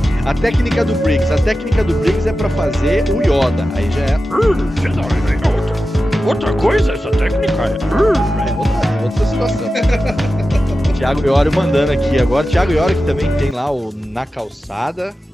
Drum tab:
HH |x-xxxxxxxxxxx-xx|xxxxxxxxxxxxxxxx|x-xxxxxxxxxxx-xx|x-xxxxxxxxxxx-xx|
SD |----o-------o---|----o-------o---|----o-------o---|----o-------o---|
T1 |----------------|-------------o--|----------------|----------------|
T2 |----------------|--------------o-|----------------|----------------|
FT |----------------|---------------o|----------------|----------------|
BD |o--o----o-o-----|---o----o-o-----|o--o----o-o-----|---o--o---o---o-|

HH |x-xxxxxxxxxxx-xx|
SD |----o-------o---|
T1 |----------------|
T2 |----------------|
FT |----------------|
BD |o--o----o-o-----|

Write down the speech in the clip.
A técnica do Briggs. A técnica do Briggs é pra fazer o Yoda. Aí já é. É outra, outra coisa essa técnica. É. É outra, é outra situação. Tiago Iório mandando aqui agora. Tiago Iório que também tem lá o Na Calçada.